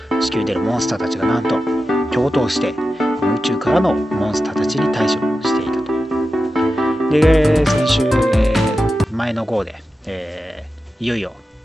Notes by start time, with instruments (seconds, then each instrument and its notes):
0.11 synth keys C4 E4 A4
0.34 synth keys C4 E4 A4
0.56 synth keys C4 E4 A4
0.78 synth keys C4 E4 A4
1.00 synth keys C4 E4 A4
1.22 synth keys C4 E4 A4
1.45 synth keys C4 E4 A4
1.67 synth keys C4 E4 A4
1.89 synth keys B3 D4 G4
2.11 synth keys B3 D4 F#4
2.33 synth keys B3 D4 G4
2.56 synth keys B3 D4 G4
2.78 synth keys B3 D4 F#4
3.00 synth keys B3 D4 A4
3.22 synth keys B3 D4 G4
3.44 synth keys B3 D4 G4
3.67 synth keys A3 D4 F#4
3.89 synth keys A3 D4 F#4
4.11 synth keys A3 D4 F#4
4.34 synth keys A3 D4 F#4
4.56 synth keys A3 D4 F#4
4.78 synth keys A3 D4 F#4
5.00 synth keys A3 D4 F#4
5.22 synth keys A3 D4 F#4
5.44 synth keys C4 E4 G4
5.67 synth keys C4 E4 F#4
5.89 synth keys C4 E4 G4
6.11 synth keys C4 E4 G4
6.33 synth keys C4 E4 F#4
6.56 synth keys C4 E4 A4
6.78 synth keys C4 E4 G4
7.00 synth keys C4 E4 G4
7.22 analog synth bass A1, synth keys C4 E4 A4, kick, closed hi-hat
7.34 closed hi-hat
7.45 analog synth bass A1, synth keys C4 E4 A4, closed hi-hat
7.56 analog synth bass A1, closed hi-hat
7.67 analog synth bass A1, synth keys C4 E4 A4, soft synth lead D5, snare, closed hi-hat
7.78 closed hi-hat
7.89 analog synth bass A1, synth keys C4 E4 A4, closed hi-hat
8.00 closed hi-hat
8.11 analog synth bass A1, synth keys C4 E4 C5, soft synth lead C5, closed hi-hat
8.22 closed hi-hat
8.33 analog synth bass A2, synth keys C4 E4 G4, kick, closed hi-hat
8.45 closed hi-hat
8.55 analog synth bass A1, synth keys C4 E4 A4, soft synth lead A4, snare, closed hi-hat
8.67 closed hi-hat
8.78 analog synth bass A1, synth keys C4 E4 A4, soft synth lead G4, closed hi-hat
8.89 closed hi-hat
9.00 analog synth bass G1, synth keys B3 D4 G4, kick, closed hi-hat